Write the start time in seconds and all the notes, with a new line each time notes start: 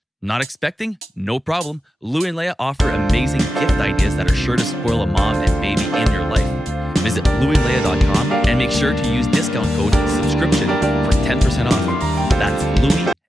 0.42 closed hi-hat
1.01 closed hi-hat
1.61 closed hi-hat
2.20 closed hi-hat
2.79 D2 D3 C4 D4 F4 A4 C5, kick, closed hi-hat
3.10 D2, kick, closed hi-hat
3.39 snare, closed hi-hat
3.55 D4 F4 A4 C5
3.69 C2 D4 F4 A4 C5, kick, closed hi-hat
3.99 D2, kick, closed hi-hat
4.28 C2, kick, closed hi-hat
4.58 snare, closed hi-hat
4.88 D#2, closed hi-hat
5.16 D2 D3 D4 F4 A4 C5, kick, closed hi-hat
5.34 closed hi-hat
5.47 D2, kick, closed hi-hat
5.77 snare, closed hi-hat
5.92 D4 F4 A4 C5
6.05 D2 D4 F4 A4 C5, kick, closed hi-hat
6.36 C2, kick, closed hi-hat
6.66 D2, closed hi-hat
6.96 F2, snare, closed hi-hat
7.25 D2 G3 A#3 D4 G4 A#4 D5, kick, closed hi-hat
7.54 D2 D3 G3 A#3 D4 G4 A#4 D5, kick, crash
7.84 D2 D4 G4, closed hi-hat
8.01 kick
8.14 snare, closed hi-hat
8.30 D4 G4 A#4 F5
8.43 C2 D4 G4 A#4 D5, kick, closed hi-hat
8.72 D2 G3 D4, closed hi-hat
8.78 G4
9.04 C2, closed hi-hat
9.33 snare, closed hi-hat
9.63 D#2, open hi-hat
9.92 D2 D3 G3 D4 E4 G4 A#4 D5, kick, closed hi-hat
10.09 closed hi-hat
10.22 D2 D4 G4, closed hi-hat
10.52 snare, closed hi-hat
10.68 D4 G4 A#4 D5
10.82 D2 D4 G4 A#4 D5, closed hi-hat
11.10 C2 G3 D4, kick, closed hi-hat
11.16 G4
11.41 D2, kick, closed hi-hat
11.71 F2 D6, snare, closed hi-hat
11.88 C6
12.01 D#2 A#5, open hi-hat
12.17 G5
12.30 D2 D3 F3 A3 C4 F4 G4 A4 C5, kick, closed hi-hat
12.47 closed hi-hat
12.60 D2 C4 F4, closed hi-hat
12.77 kick
12.90 snare, closed hi-hat
13.06 F4 G4 A4 C5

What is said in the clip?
Not expecting? No problem. Louis and Lea offer amazing gift ideas that are sure to spoil a mom and baby in your life. Visit louislea.com and make sure to use discount code subscription for 10% off. That's Louis,